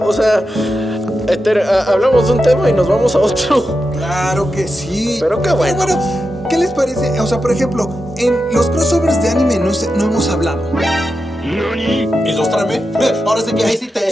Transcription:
Already playing: A2 G#3 A3 C#4 E4 G#4 C#5 F#5
0.00 G#4 C#5 E5
0.55 A2 E4 G#4 C#5
1.08 G#3 A3 C#4
1.87 B4
2.12 D2 F#4 A4 C#5
2.39 E5
2.64 C#3 D3 F#3 D5
2.90 C#5
3.15 B4
3.29 F#4 A4 C#5
3.68 D2 F#4 A4 D5
4.22 C#3 D3 F#3
5.06 C#5
5.35 D2 F#4 B4 D5
5.64 F#5
5.90 F#3 G3 B3 B4 G5
6.45 B4 F#5
6.96 D2 F#4 B4 D5
7.48 F#3 G3 B3
8.27 B4
8.54 E2 G#4 C#5
8.81 D5
9.07 E3 G#3 D4 E5
9.36 D5
9.61 C#5
9.86 B4
10.14 E2 B3 D4 G#4
10.71 E3 G#3 D4
11.57 B4
11.86 A2 E4 G#4 C#5
12.13 E3 E5
12.41 C#4 C#5 F#5
12.69 E3
12.95 C#4 G#4 C#5 E5
13.50 A2 E4 G#4 C#5

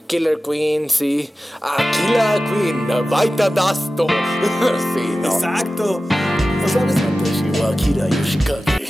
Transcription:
1.79 D3 A3 D4 F4
4.09 F3 A3 C4 G4
6.11 G2 D3 F3 A#3 D4 G4
6.39 kick, closed hi-hat
6.68 closed hi-hat
6.96 snare, closed hi-hat
7.25 closed hi-hat
7.54 closed hi-hat
7.83 kick, closed hi-hat
8.11 snare, closed hi-hat
8.40 kick, closed hi-hat
8.67 D3 F#3 A3 D4 F#4, kick, closed hi-hat

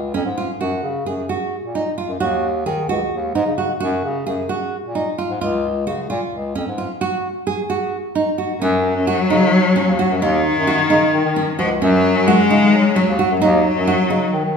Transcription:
Already playing: C#2
0.14 F2 C#4
0.25 G#2
0.38 F4
0.60 F#2 F#4
0.83 C#3
1.06 F#2 G#4
1.29 F#4
1.63 A#2
1.75 D#4
1.98 F4
2.09 F#2
2.19 D#2 F#4
2.66 D#3 G#4
2.89 C#2 F#4
3.12 D#2
3.35 G#2 D#4
3.46 C#3
3.58 F#4
3.80 F#2 F#4
4.04 C#3
4.27 F#2 G#4
4.49 F#4
4.84 A#2
4.95 D#4
5.18 F4
5.30 G#2
5.41 C#2 F4
5.87 C#3 F#4
6.10 A#2 F4
6.33 C#2
6.55 F2 C#4
6.68 G#2
6.78 F4
7.01 F#4
7.47 G#4
7.70 F#4
8.15 D#4
8.38 F#4
8.62 F#2 F#3 C#4
8.96 F#2
9.07 F#4
9.30 C#3 D#4
9.54 F#3
9.76 C#4
9.88 D#2
9.99 F#4
10.11 F#2
10.22 D#2 D#3 D#4
10.56 F#2
10.67 F#4
10.90 C#3 D#4
11.14 D#3
11.25 D#3
11.36 C#4
11.58 C#2 F3 F#4
11.81 F#2 F#3 C#4
12.16 F#2
12.27 G#3 F#4
12.50 C#3 D#4
12.74 F#3
12.96 F#3 C#4
13.08 D#2
13.19 F#4
13.31 F#2
13.40 D#2 F#3 D#4
13.76 F#2
13.87 F#4
14.10 C#3 D#4
14.33 D#3
14.45 D#3

